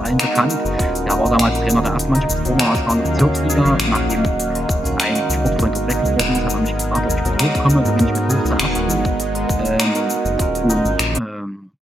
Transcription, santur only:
0, 0, Header, 1, 2, 480
1, 0, Start_track
1, 0, Tempo, 600000
1, 635, Time_signature, 4, 2, 24, 8
1, 8957, End_track
2, 0, Start_track
2, 0, Title_t, "Santur"
2, 0, Program_c, 0, 15
2, 0, Note_on_c, 0, 54, 74
2, 0, Note_on_c, 0, 56, 77
2, 0, Note_on_c, 0, 59, 98
2, 0, Note_on_c, 0, 63, 73
2, 0, Note_on_c, 0, 66, 77
2, 0, Note_on_c, 0, 68, 107
2, 153, Note_off_c, 0, 63, 0
2, 156, Note_on_c, 0, 63, 98
2, 278, Note_off_c, 0, 66, 0
2, 282, Note_on_c, 0, 66, 72
2, 395, Note_off_c, 0, 63, 0
2, 398, Note_on_c, 0, 63, 81
2, 520, Note_off_c, 0, 59, 0
2, 523, Note_on_c, 0, 59, 72
2, 626, Note_off_c, 0, 56, 0
2, 636, Note_on_c, 0, 56, 87
2, 675, Note_off_c, 0, 54, 0
2, 872, Note_off_c, 0, 63, 0
2, 875, Note_on_c, 0, 63, 94
2, 1241, Note_on_c, 0, 58, 72
2, 1289, Note_off_c, 0, 59, 0
2, 1354, Note_off_c, 0, 68, 0
2, 1357, Note_on_c, 0, 68, 77
2, 1715, Note_off_c, 0, 63, 0
2, 1719, Note_on_c, 0, 63, 106
2, 1960, Note_on_c, 0, 54, 78
2, 2071, Note_off_c, 0, 63, 0
2, 2074, Note_on_c, 0, 63, 96
2, 2194, Note_off_c, 0, 58, 0
2, 2197, Note_on_c, 0, 58, 97
2, 2309, Note_off_c, 0, 63, 0
2, 2312, Note_on_c, 0, 63, 79
2, 2429, Note_off_c, 0, 54, 0
2, 2439, Note_on_c, 0, 54, 71
2, 2791, Note_off_c, 0, 68, 0
2, 2795, Note_on_c, 0, 68, 105
2, 2881, Note_off_c, 0, 66, 0
2, 3160, Note_on_c, 0, 66, 77
2, 3272, Note_off_c, 0, 63, 0
2, 3275, Note_on_c, 0, 63, 76
2, 3631, Note_off_c, 0, 56, 0
2, 3641, Note_on_c, 0, 56, 82
2, 3991, Note_off_c, 0, 63, 0
2, 3994, Note_on_c, 0, 63, 99
2, 4116, Note_off_c, 0, 66, 0
2, 4119, Note_on_c, 0, 66, 68
2, 4232, Note_off_c, 0, 63, 0
2, 4235, Note_on_c, 0, 63, 77
2, 4355, Note_off_c, 0, 58, 0
2, 4358, Note_on_c, 0, 58, 69
2, 4465, Note_off_c, 0, 56, 0
2, 4474, Note_on_c, 0, 56, 80
2, 4515, Note_off_c, 0, 54, 0
2, 4712, Note_off_c, 0, 63, 0
2, 4715, Note_on_c, 0, 63, 97
2, 4954, Note_on_c, 0, 59, 81
2, 5002, Note_off_c, 0, 58, 0
2, 5078, Note_off_c, 0, 59, 0
2, 5081, Note_on_c, 0, 59, 75
2, 5193, Note_off_c, 0, 68, 0
2, 5196, Note_on_c, 0, 68, 77
2, 5559, Note_off_c, 0, 63, 0
2, 5563, Note_on_c, 0, 63, 109
2, 5802, Note_on_c, 0, 54, 77
2, 5911, Note_off_c, 0, 63, 0
2, 5915, Note_on_c, 0, 63, 93
2, 6037, Note_off_c, 0, 59, 0
2, 6040, Note_on_c, 0, 59, 92
2, 6153, Note_off_c, 0, 63, 0
2, 6157, Note_on_c, 0, 63, 80
2, 6274, Note_off_c, 0, 54, 0
2, 6283, Note_on_c, 0, 54, 67
2, 6633, Note_off_c, 0, 68, 0
2, 6637, Note_on_c, 0, 68, 105
2, 6718, Note_off_c, 0, 66, 0
2, 7000, Note_on_c, 0, 66, 76
2, 7113, Note_off_c, 0, 63, 0
2, 7117, Note_on_c, 0, 63, 75
2, 7471, Note_off_c, 0, 56, 0
2, 7480, Note_on_c, 0, 56, 79
2, 7832, Note_off_c, 0, 63, 0
2, 7835, Note_on_c, 0, 63, 99
2, 7958, Note_off_c, 0, 66, 0
2, 7961, Note_on_c, 0, 66, 72
2, 8073, Note_off_c, 0, 63, 0
2, 8076, Note_on_c, 0, 63, 74
2, 8308, Note_off_c, 0, 56, 0
2, 8317, Note_on_c, 0, 56, 89
2, 8355, Note_off_c, 0, 54, 0
2, 8554, Note_off_c, 0, 63, 0
2, 8557, Note_on_c, 0, 63, 108
2, 8796, Note_on_c, 0, 58, 79
2, 8844, Note_off_c, 0, 59, 0
2, 8918, Note_off_c, 0, 58, 0
2, 8922, Note_on_c, 0, 58, 78
2, 8957, Note_off_c, 0, 56, 0
2, 8957, Note_off_c, 0, 58, 0
2, 8957, Note_off_c, 0, 63, 0
2, 8957, Note_off_c, 0, 66, 0
2, 8957, Note_off_c, 0, 68, 0
2, 8957, End_track
0, 0, End_of_file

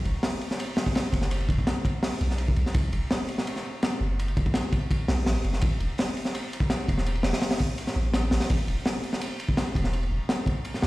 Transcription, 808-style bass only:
0, 0, Header, 1, 2, 480
1, 0, Start_track
1, 0, Tempo, 359281
1, 1754, Time_signature, 4, 2, 24, 8
1, 14513, End_track
2, 0, Start_track
2, 0, Title_t, "808-style bass"
2, 0, Program_c, 0, 38
2, 71, Note_on_c, 0, 30, 93
2, 184, Note_off_c, 0, 30, 0
2, 1506, Note_on_c, 0, 30, 94
2, 1971, Note_off_c, 0, 30, 0
2, 1986, Note_on_c, 0, 30, 87
2, 2101, Note_off_c, 0, 30, 0
2, 2953, Note_on_c, 0, 35, 92
2, 3415, Note_off_c, 0, 35, 0
2, 3432, Note_on_c, 0, 35, 99
2, 3544, Note_off_c, 0, 35, 0
2, 3671, Note_on_c, 0, 35, 109
2, 3889, Note_off_c, 0, 35, 0
2, 3912, Note_on_c, 0, 30, 87
2, 4025, Note_off_c, 0, 30, 0
2, 5352, Note_on_c, 0, 30, 95
2, 5814, Note_off_c, 0, 30, 0
2, 5837, Note_on_c, 0, 30, 90
2, 5947, Note_off_c, 0, 30, 0
2, 6794, Note_on_c, 0, 35, 94
2, 7034, Note_on_c, 0, 33, 97
2, 7054, Note_off_c, 0, 35, 0
2, 7250, Note_off_c, 0, 33, 0
2, 7276, Note_on_c, 0, 30, 81
2, 7492, Note_off_c, 0, 30, 0
2, 7514, Note_on_c, 0, 33, 104
2, 7731, Note_off_c, 0, 33, 0
2, 7755, Note_on_c, 0, 28, 86
2, 7866, Note_off_c, 0, 28, 0
2, 9197, Note_on_c, 0, 28, 98
2, 9657, Note_off_c, 0, 28, 0
2, 9674, Note_on_c, 0, 28, 89
2, 9785, Note_off_c, 0, 28, 0
2, 10634, Note_on_c, 0, 33, 93
2, 11095, Note_off_c, 0, 33, 0
2, 11113, Note_on_c, 0, 33, 103
2, 11225, Note_off_c, 0, 33, 0
2, 11359, Note_on_c, 0, 33, 105
2, 11573, Note_off_c, 0, 33, 0
2, 11593, Note_on_c, 0, 28, 92
2, 11705, Note_off_c, 0, 28, 0
2, 13029, Note_on_c, 0, 28, 95
2, 13493, Note_off_c, 0, 28, 0
2, 13513, Note_on_c, 0, 28, 94
2, 13625, Note_off_c, 0, 28, 0
2, 14471, Note_on_c, 0, 36, 93
2, 14513, Note_off_c, 0, 36, 0
2, 14513, End_track
0, 0, End_of_file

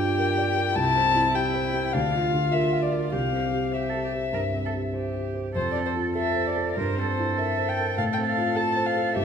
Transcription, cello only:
0, 0, Header, 1, 2, 480
1, 0, Start_track
1, 0, Key_signature, -1, "major"
1, 0, Tempo, 589971
1, 617, Time_signature, 4, 2, 24, 8
1, 2059, Tempo, 602410
1, 7405, End_track
2, 0, Start_track
2, 0, Title_t, "Cello"
2, 0, Program_c, 0, 42
2, 0, Note_on_c, 0, 67, 63
2, 608, Note_off_c, 0, 67, 0
2, 613, Note_on_c, 0, 64, 69
2, 1572, Note_on_c, 0, 62, 57
2, 1584, Note_off_c, 0, 64, 0
2, 1804, Note_off_c, 0, 62, 0
2, 1809, Note_on_c, 0, 65, 61
2, 2533, Note_on_c, 0, 67, 50
2, 2545, Note_off_c, 0, 65, 0
2, 2971, Note_off_c, 0, 67, 0
2, 3023, Note_on_c, 0, 67, 47
2, 3143, Note_on_c, 0, 69, 43
2, 3155, Note_off_c, 0, 67, 0
2, 3258, Note_off_c, 0, 69, 0
2, 3263, Note_on_c, 0, 67, 46
2, 3327, Note_off_c, 0, 67, 0
2, 3494, Note_on_c, 0, 70, 51
2, 3558, Note_off_c, 0, 70, 0
2, 3749, Note_on_c, 0, 69, 38
2, 3813, Note_off_c, 0, 69, 0
2, 3986, Note_on_c, 0, 67, 38
2, 4461, Note_off_c, 0, 67, 0
2, 4473, Note_on_c, 0, 69, 55
2, 4923, Note_off_c, 0, 69, 0
2, 4957, Note_on_c, 0, 69, 51
2, 5425, Note_off_c, 0, 69, 0
2, 5431, Note_on_c, 0, 70, 57
2, 5669, Note_off_c, 0, 70, 0
2, 5674, Note_on_c, 0, 69, 57
2, 7337, Note_on_c, 0, 67, 57
2, 7349, Note_off_c, 0, 69, 0
2, 7405, Note_off_c, 0, 67, 0
2, 7405, End_track
0, 0, End_of_file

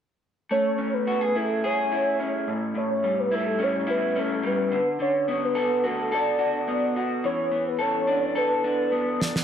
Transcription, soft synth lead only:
0, 0, Header, 1, 2, 480
1, 0, Start_track
1, 0, Key_signature, 3, "major"
1, 0, Tempo, 561062
1, 435, Time_signature, 4, 2, 24, 8
1, 8069, End_track
2, 0, Start_track
2, 0, Title_t, "Soft synth lead"
2, 0, Program_c, 0, 80
2, 442, Note_on_c, 0, 73, 105
2, 801, Note_on_c, 0, 71, 97
2, 814, Note_off_c, 0, 73, 0
2, 1163, Note_on_c, 0, 69, 87
2, 1176, Note_off_c, 0, 71, 0
2, 1411, Note_on_c, 0, 73, 89
2, 1424, Note_off_c, 0, 69, 0
2, 2123, Note_off_c, 0, 73, 0
2, 2372, Note_on_c, 0, 73, 89
2, 2733, Note_on_c, 0, 71, 80
2, 2746, Note_off_c, 0, 73, 0
2, 2860, Note_on_c, 0, 69, 83
2, 2873, Note_off_c, 0, 71, 0
2, 3102, Note_on_c, 0, 73, 86
2, 3115, Note_off_c, 0, 69, 0
2, 3328, Note_off_c, 0, 73, 0
2, 3336, Note_on_c, 0, 71, 82
2, 3585, Note_on_c, 0, 69, 88
2, 3598, Note_off_c, 0, 71, 0
2, 3818, Note_on_c, 0, 71, 89
2, 3831, Note_off_c, 0, 69, 0
2, 4166, Note_off_c, 0, 71, 0
2, 4292, Note_on_c, 0, 73, 96
2, 4654, Note_on_c, 0, 71, 99
2, 4667, Note_off_c, 0, 73, 0
2, 5009, Note_on_c, 0, 69, 89
2, 5022, Note_off_c, 0, 71, 0
2, 5242, Note_off_c, 0, 69, 0
2, 5255, Note_on_c, 0, 74, 95
2, 5931, Note_off_c, 0, 74, 0
2, 6204, Note_on_c, 0, 73, 106
2, 6535, Note_off_c, 0, 73, 0
2, 6569, Note_on_c, 0, 71, 89
2, 6681, Note_on_c, 0, 73, 100
2, 6693, Note_off_c, 0, 71, 0
2, 7158, Note_on_c, 0, 71, 86
2, 7171, Note_off_c, 0, 73, 0
2, 7877, Note_off_c, 0, 71, 0
2, 8069, End_track
0, 0, End_of_file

